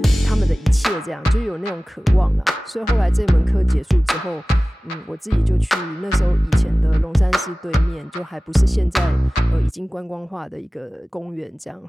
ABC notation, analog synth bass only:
X:1
M:4/4
L:1/16
Q:"Swing 16ths" 1/4=74
K:G#phr
V:1 name="Analog synth bass" clef=bass
F,,,3 z6 z G,,,2 z2 ^A,,,2 | B,,,3 z6 z A,,,2 z2 G,,,2 | A,,,3 z6 z B,,,2 ^B,,,2 ^A,,,2 |]